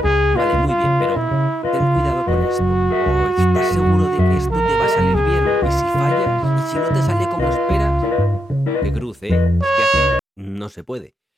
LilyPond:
<<
  \new Staff \with { instrumentName = "Clean electric guitar" } { \time 4/4 \key des \mixolydian \tempo 4 = 94 r8 <f' ces'' ees''>16 r8. <f' ces'' ees''>16 r8. <f' ces'' ees''>16 r8. <f' ces'' ees''>16 <f' ces'' ees''>16 | r8 <aes' bes' fes''>16 r8. <aes' bes' fes''>16 r8. <aes' bes' fes''>16 r8. <aes' bes' fes''>16 r16 | r8 <f' ces'' ees''>16 r8. <f' ces'' ees''>16 r8. <f' ces'' ees''>16 r8. <f' ces'' ees''>16 <f' ces'' ees''>16 | r8 <f' ces'' ees''>16 r8. <f' ces'' ees''>16 r8. <f' ces'' ees''>16 r8. <f' ces'' ees''>16 <f' ces'' ees''>16 | }
  \new Staff \with { instrumentName = "Trumpet" } { \time 4/4 \key des \mixolydian aes'8 f'8 f'8. fes'8. f'4 ges'8~ | ges'2. bes'4 | aes'8. f'4~ f'16 fes'4 f'8 f'8~ | f'4. r4. des''4 | }
  \new Staff \with { instrumentName = "Fingered electric bass" } { \clef bass \time 4/4 \key des \mixolydian des,8 r16 des,16 r16 des16 r16 ces16 des16 r8 des16 des,16 r16 f,,16 r16 | ges,,8 r16 des,16 r16 ges,16 r16 ges,,16 ges,16 r16 ges,16 des,16 bes,,16 aes,,16 r16 ges,,16 | des,8 r16 des,16 r16 des16 r16 ces16 des16 r8 des16 aes,16 r16 c,16 r16 | des,8 r16 aes,16 r16 des16 r16 des,16 r8 f,8 r8 des,16 c,16 | }
>>